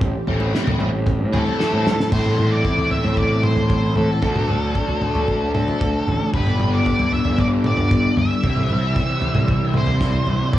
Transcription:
Already playing: picked electric bass A1, string machine G3 C4 G4
0.01 kick, floor tom
0.27 picked electric bass A1, overdriven electric guitar E3 A3 C4 E4, floor tom
0.40 high conga
0.54 overdriven electric guitar E3 A3 C4 E4, snare
0.67 floor tom, mid tom
0.80 picked electric bass A1, high conga, low conga
1.06 kick, floor tom
1.20 picked electric bass A2
1.33 overdriven electric guitar E3 A3 C4 E4, lead electric guitar A4, floor tom, high conga
1.47 low conga
1.59 overdriven electric guitar E3 A3 C4 E4, snare
1.73 picked electric bass A2
1.86 snare, high conga, low conga
2.00 snare
2.11 overdriven electric guitar A2 E3 A3 C4 E4, picked electric bass A2, string machine E3 C4 A4, lead electric guitar C5, kick, floor tom, crash
2.26 mid tom
2.39 picked electric bass A2, mid tom
2.51 lead electric guitar D5
2.65 kick
2.78 floor tom
2.91 lead electric guitar E5, floor tom
3.04 picked electric bass A2, floor tom
3.17 lead electric guitar D5, kick, floor tom
3.43 lead electric guitar C5, mid tom
3.56 floor tom
3.70 kick
3.96 picked electric bass A2, lead electric guitar A4, floor tom
4.22 picked electric bass D2, overdriven electric guitar D3 A3 D4, string machine F#3 D4, kick, floor tom
4.26 overdriven electric guitar F#4
4.35 mid tom
4.49 picked electric bass D2, mid tom
4.75 kick
4.88 floor tom
5.02 floor tom
5.15 picked electric bass D2, floor tom
5.28 kick, floor tom
5.54 lead electric guitar A4, mid tom
5.68 floor tom
5.81 kick
6.07 picked electric bass A1, floor tom
6.33 picked electric bass G1, overdriven electric guitar G2 D3 G3 B3 D4 G4, string machine G3 B4, lead electric guitar B4, kick, floor tom
6.47 mid tom
6.60 picked electric bass G1, mid tom
6.74 lead electric guitar D5
6.86 kick
6.99 floor tom
7.12 lead electric guitar E5, floor tom
7.25 picked electric bass G1, floor tom
7.38 lead electric guitar D5, kick, floor tom
7.64 lead electric guitar D5, mid tom
7.77 floor tom
7.91 kick
8.17 picked electric bass G1, lead electric guitar E5, floor tom
8.43 picked electric bass C2, overdriven electric guitar C3 E3 G3 C4 E4, string machine G3 E4 C5, kick, floor tom
8.57 mid tom
8.70 picked electric bass C2, mid tom
8.96 kick
9.22 floor tom
9.35 picked electric bass C2, floor tom, mid tom
9.48 kick, floor tom
9.74 lead electric guitar C5, mid tom
9.87 floor tom
10.01 kick, snare
10.13 floor tom
10.27 picked electric bass C2, floor tom
10.53 picked electric bass A1, overdriven electric guitar A2 E3, string machine A3, lead electric guitar D5, kick, floor tom

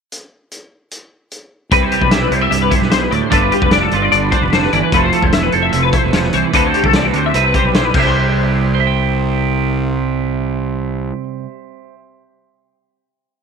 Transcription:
0.12 closed hi-hat
0.51 closed hi-hat
0.91 closed hi-hat
1.31 closed hi-hat
1.71 fingered electric bass C2, clean electric guitar C3 B4, kick, closed hi-hat
1.82 clean electric guitar C5
1.92 clean electric guitar G3 G4, closed hi-hat
2.02 fingered electric bass B1, clean electric guitar B4, kick
2.11 clean electric guitar E4 E5, snare, closed hi-hat
2.22 clean electric guitar B4
2.31 fingered electric bass C2, clean electric guitar E4 C5, closed hi-hat
2.41 clean electric guitar G4 E5
2.51 fingered electric bass C2, clean electric guitar G2 E5, closed hi-hat
2.62 clean electric guitar B4
2.71 clean electric guitar E4 C5, kick, closed hi-hat
2.80 fingered electric bass B1, clean electric guitar B4, snare
2.90 clean electric guitar B2 C5, snare, closed hi-hat
3.02 clean electric guitar B4
3.11 fingered electric bass D2, clean electric guitar A2 D5, closed hi-hat
3.22 clean electric guitar C5
3.30 fingered electric bass G1, clean electric guitar G2 G3 D4 F4 A4 B4, kick, closed hi-hat
3.42 clean electric guitar B4
3.51 clean electric guitar G3 G4, closed hi-hat
3.62 fingered electric bass F1, clean electric guitar B4, kick
3.71 clean electric guitar D4 D5, snare, closed hi-hat
3.82 clean electric guitar A4
3.91 fingered electric bass G1, clean electric guitar F4 B4, closed hi-hat
4.02 clean electric guitar D5
4.12 fingered electric bass G1, clean electric guitar D3 D5, closed hi-hat
4.22 clean electric guitar B4
4.31 clean electric guitar D4 C5, kick, closed hi-hat
4.41 fingered electric bass F1, clean electric guitar B4
4.53 clean electric guitar D3 C5, snare, closed hi-hat
4.63 clean electric guitar B4, snare
4.73 fingered electric bass G1, clean electric guitar E3 D5, closed hi-hat
4.83 clean electric guitar B4
4.92 fingered electric bass F1, clean electric guitar F3 A3 E4 A4 B4, kick, closed hi-hat
4.97 clean electric guitar C5
5.04 clean electric guitar C5
5.12 clean electric guitar A3 A4, closed hi-hat
5.22 fingered electric bass E1, clean electric guitar C5, kick
5.32 clean electric guitar E4 E5, snare, closed hi-hat
5.43 clean electric guitar B4
5.52 fingered electric bass F1, clean electric guitar A4 C5, closed hi-hat
5.63 clean electric guitar E5
5.72 fingered electric bass F1, clean electric guitar C3 E5, closed hi-hat
5.83 clean electric guitar B4
5.93 clean electric guitar E4 C5, kick, closed hi-hat
6.04 fingered electric bass E1, clean electric guitar B4
6.13 clean electric guitar F3 C5, snare, closed hi-hat
6.24 clean electric guitar B4, snare
6.33 fingered electric bass C2, clean electric guitar E3 C5, closed hi-hat
6.45 clean electric guitar B4
6.53 fingered electric bass D2, clean electric guitar D3 A3 C4 F4 A4 B4, kick, closed hi-hat
6.65 clean electric guitar C5
6.74 clean electric guitar A3 G4, closed hi-hat
6.84 fingered electric bass C2, clean electric guitar A4, kick
6.93 clean electric guitar E3 D5, snare, closed hi-hat
7.05 clean electric guitar B4
7.13 fingered electric bass D2, clean electric guitar D3 C5, closed hi-hat
7.26 clean electric guitar E5
7.34 fingered electric bass C2, clean electric guitar C3 B4 E5, closed hi-hat
7.46 clean electric guitar B4
7.54 clean electric guitar G3 C5, kick, closed hi-hat
7.64 fingered electric bass B1, clean electric guitar B4
7.74 clean electric guitar E4 C5, snare, closed hi-hat
7.85 clean electric guitar B4
7.94 fingered electric bass C2, clean electric guitar C3 G3 C5, kick, crash
7.99 clean electric guitar E4 G4 E5 G5
8.07 clean electric guitar C6
8.75 clean electric guitar C5
8.80 clean electric guitar E5
8.87 clean electric guitar G5

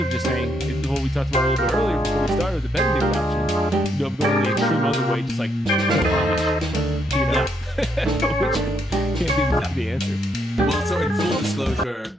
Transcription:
Already playing: tonewheel organ F2 C5
0.11 ride
0.23 tonewheel organ D#2, hollow-body jazz guitar D#3 C#4 G4 C5, ride
0.60 tonewheel organ D2, hi-hat pedal, ride
0.83 ride
0.96 tonewheel organ C#2, ride
1.33 tonewheel organ C2 C4 F4 G4 C5, hi-hat pedal, ride
1.56 tonewheel organ A#3 F4 G4 A#4, ride
1.68 tonewheel organ A#1, ride
1.73 tonewheel organ G#3 D4 F4 G#4
2.04 tonewheel organ G1, hi-hat pedal, ride
2.27 hollow-body jazz guitar G#3 D4 G4, ride
2.40 tonewheel organ A#1, ride
2.76 tonewheel organ C2 C4 G4 G#4 C5, hi-hat pedal, ride
3.00 hollow-body jazz guitar G#3 D4 G4, tonewheel organ A#3 F4 G4 A#4, ride
3.12 tonewheel organ D2 G#3 D4 F4 G#4, ride
3.48 tonewheel organ F2, hi-hat pedal, ride
3.72 hollow-body jazz guitar G#3 D4 G4, ride
3.83 tonewheel organ G2, ride
4.07 tonewheel organ G2
4.20 tonewheel organ G#2, hollow-body jazz guitar G#3 D4 G4, hi-hat pedal, ride
4.24 tonewheel organ D4 G#4 A#4 D5
4.44 tonewheel organ C4 G4 G#4 C5, ride
4.56 tonewheel organ A#2, hollow-body jazz guitar G#3 D4 G4, ride
4.61 tonewheel organ A#3 F4 G4 A#4
4.93 tonewheel organ C3, hi-hat pedal, ride
5.29 tonewheel organ A#2, ride
5.65 tonewheel organ G2, snare, hi-hat pedal
5.69 tonewheel organ G4 C5 D5 G5
5.78 snare
5.89 hollow-body jazz guitar D#3 A3, tonewheel organ F4 C5 D5 F5, snare
6.02 tonewheel organ F2 D#4 A4 C5 D#5, kick, crash
6.37 tonewheel organ D#2, hi-hat pedal, ride
6.61 snare, ride
6.73 tonewheel organ D2, hollow-body jazz guitar D#3 A3 D4, ride
7.09 tonewheel organ C2 C#4 C#5, hi-hat pedal, ride
7.34 tonewheel organ C4 G4 A4 C5, ride
7.45 tonewheel organ F1, ride
7.81 tonewheel organ A#1, hi-hat pedal, ride
8.05 hollow-body jazz guitar D#3 A3 D4, snare
8.17 tonewheel organ A1, ride
8.22 tonewheel organ C#4 C#5
8.43 tonewheel organ C4 G4 A4 C5
8.54 tonewheel organ G1, hollow-body jazz guitar D#3 A3 D4, hi-hat pedal, ride
8.79 ride
8.90 tonewheel organ A#1, hollow-body jazz guitar G#3 D4 G4, ride
9.14 snare
9.26 tonewheel organ C2 C#5, snare, hi-hat pedal, ride
9.30 tonewheel organ C#4
9.51 tonewheel organ G#3 D4 F4 G#4, kick
9.62 tonewheel organ F2, ride
9.98 tonewheel organ G2, hi-hat pedal, ride
10.23 ride
10.33 tonewheel organ A#2, ride
10.58 hollow-body jazz guitar G#3 D4 G4, tonewheel organ G4, kick
10.70 tonewheel organ F2 G#4, hi-hat pedal, ride
10.96 tonewheel organ A4
11.06 tonewheel organ G2
11.10 tonewheel organ G#4
11.19 snare
11.29 tonewheel organ G2 C4, snare
11.41 tonewheel organ G#2, snare, hi-hat pedal
11.66 tonewheel organ G#2, kick, crash
11.78 tonewheel organ F2 G#3 C4 D4 F4 G4

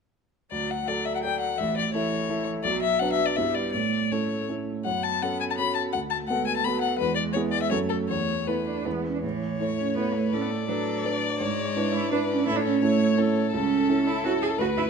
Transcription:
0.51 grand piano D2, cello F#3, violin D5
0.71 violin F#5
0.87 cello F#3, grand piano F#4 A4 D5, violin D5
1.05 violin E5
1.15 violin F#5
1.23 grand piano F#4 A4 D5, violin G5
1.40 violin F#5
1.58 grand piano A1, cello E3, violin E5
1.77 violin D5
1.94 cello E3, grand piano E4 A4 E5, violin C#5
2.29 grand piano E4 A4 E5
2.63 grand piano B1, cello F#3, violin D5
2.82 violin E5
2.99 cello F#3, grand piano D4 F#4 B4, violin F#5
3.13 violin E5
3.26 violin D5
3.36 grand piano G2 B3 E4 B4, cello G3, violin E5
3.54 violin D5
3.72 grand piano A2, cello A3, violin D5
4.11 cello A3, grand piano C#4 E4 A4, violin C#5
4.49 grand piano C#4 E4 A4
4.85 grand piano F#2, cello B3, violin F#5
5.03 violin A5
5.22 grand piano C#4 F#4 A4, violin F#5
5.40 violin G#5
5.50 violin A5
5.58 grand piano C#4 F#4 A4, violin B5
5.75 violin A5
5.93 grand piano D2, cello A3, violin F#5
6.10 violin A5
6.28 cello G#3, grand piano B3 F#4 A4, violin F#5
6.47 violin G#5
6.57 violin A5
6.64 cello F#3, grand piano B3 F#4 A4, violin B5
6.81 violin F#5
6.99 grand piano E2, cello G#3, violin B4
7.15 violin D5
7.33 grand piano B3 E4 G#4, violin C#5
7.52 violin D5
7.62 violin E5
7.71 grand piano F#2 A3 C#4 A4, cello A3, violin C#5
7.89 violin A4
8.08 grand piano E2, cello A3, violin C#5
8.47 grand piano A3 E4 B4, cello B3, violin B4
8.66 cello D4
8.85 grand piano E2 G#3 E4 B4, cello B3
9.05 cello C#4
9.15 cello D4
9.23 grand piano A2, cello E3, violin C#5
9.60 grand piano A3 E4 C#5, violin C#5
9.78 cello C#4
9.95 grand piano A3 E4 C#5, cello B3, violin B4
10.14 cello A3
10.32 grand piano A2, cello C#4, violin A4 D5
10.41 cello B3
10.50 cello A3
10.68 cello F#3, grand piano D4 B4, violin A4
11.05 grand piano D4 B4, violin D5
11.40 grand piano G#2, cello G#3, violin C#5
11.76 grand piano D4 E4 B4
11.93 cello E4
12.12 cello D4, grand piano D4 E4 B4, violin B4
12.30 cello C#4
12.46 grand piano A2, cello E4, violin A4 C#5
12.56 cello D4
12.65 cello C#4
12.82 cello A3, grand piano C#4 E4 A4, violin C#5
13.18 grand piano C#4 E4 A4, violin A4
13.53 grand piano C#2, cello C#4, violin A4
13.89 grand piano C#4 E4 A4
14.07 cello E4
14.24 grand piano C#4 E4 A4, cello F#4, violin A4
14.42 cello G#4
14.58 grand piano D2, cello F#4, violin B4
14.78 cello E4

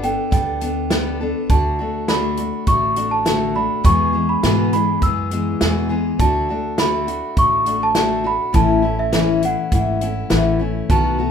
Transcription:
Already playing: upright bass G1
0.02 steel-string acoustic guitar B3 D4 A4, celesta G5, closed hi-hat
0.31 upright bass D2, steel-string acoustic guitar G3 B3 D4 A4, celesta G5, kick, closed hi-hat
0.61 steel-string acoustic guitar B3 D4 A4, closed hi-hat
0.90 steel-string acoustic guitar G3 B3 D4 A4, snare, closed hi-hat
1.20 steel-string acoustic guitar B3 D4 A4
1.49 upright bass D2, steel-string acoustic guitar D3 A3 D4 F#4, celesta A5, kick, closed hi-hat
1.79 steel-string acoustic guitar A3 D4 F#4
2.08 steel-string acoustic guitar D3 A3 D4 F#4, celesta B5, snare, closed hi-hat
2.37 steel-string acoustic guitar A3 D4 F#4, closed hi-hat
2.67 upright bass A1, steel-string acoustic guitar D3 A3 D4 F#4, celesta C#6, kick, closed hi-hat
2.96 steel-string acoustic guitar A3 D4 F#4, closed hi-hat
3.11 celesta A5
3.25 steel-string acoustic guitar D3 A3 D4 F#4, snare, closed hi-hat
3.55 steel-string acoustic guitar A3 D4 F#4, celesta B5
3.84 steel-string acoustic guitar E2 B2 E3 G#3 B3 G#4, upright bass E2, celesta C#6, kick, closed hi-hat
4.13 steel-string acoustic guitar E3 G#3 B3 G#4
4.29 celesta B5
4.43 steel-string acoustic guitar E2 B2 E3 G#3 B3 G#4, upright bass G#2, snare, closed hi-hat
4.73 steel-string acoustic guitar E3 G#3 B3 G#4, celesta B5, closed hi-hat
5.02 upright bass F#2, steel-string acoustic guitar E3 G#3 B3 G#4, celesta E6, kick, closed hi-hat
5.31 steel-string acoustic guitar E3 G#3 B3 G#4, closed hi-hat
5.61 steel-string acoustic guitar E2 B2 E3 G#3 B3 G#4, upright bass E2, snare, closed hi-hat
5.89 steel-string acoustic guitar E3 G#3 B3 G#4
6.19 upright bass D2, steel-string acoustic guitar D3 A3 D4 F#4, celesta A5, kick, closed hi-hat
6.49 steel-string acoustic guitar A3 D4 F#4
6.78 steel-string acoustic guitar D3 A3 D4 F#4, celesta B5, snare, closed hi-hat
7.07 steel-string acoustic guitar A3 D4 F#4, closed hi-hat
7.37 upright bass A1, steel-string acoustic guitar D3 A3 D4 F#4, celesta C#6, kick, closed hi-hat
7.66 steel-string acoustic guitar A3 D4 F#4, closed hi-hat
7.83 celesta A5
7.95 steel-string acoustic guitar D3 A3 D4 F#4, snare, closed hi-hat
8.24 steel-string acoustic guitar A3 D4 F#4, celesta B5
8.53 upright bass A1, steel-string acoustic guitar A2 E3 A3 C#4 E4, celesta A5, kick, closed hi-hat
8.82 steel-string acoustic guitar A3 C#4 E4
8.99 celesta E5
9.13 steel-string acoustic guitar A2 E3 A3 C#4 E4, snare, closed hi-hat
9.42 steel-string acoustic guitar A3 C#4 E4, celesta F#5, closed hi-hat
9.72 upright bass G#1, steel-string acoustic guitar E3 A3 C#4 E4, celesta F#5, kick, closed hi-hat
10.01 steel-string acoustic guitar A3 C#4 E4, closed hi-hat
10.30 upright bass A1, steel-string acoustic guitar A2 E3 A3 C#4 E4, snare, closed hi-hat
10.59 steel-string acoustic guitar A3 C#4 E4
10.90 upright bass B1, steel-string acoustic guitar B2 D#3 A3 B3 F#4, celesta A5, kick, closed hi-hat
11.18 steel-string acoustic guitar A3 B3 F#4

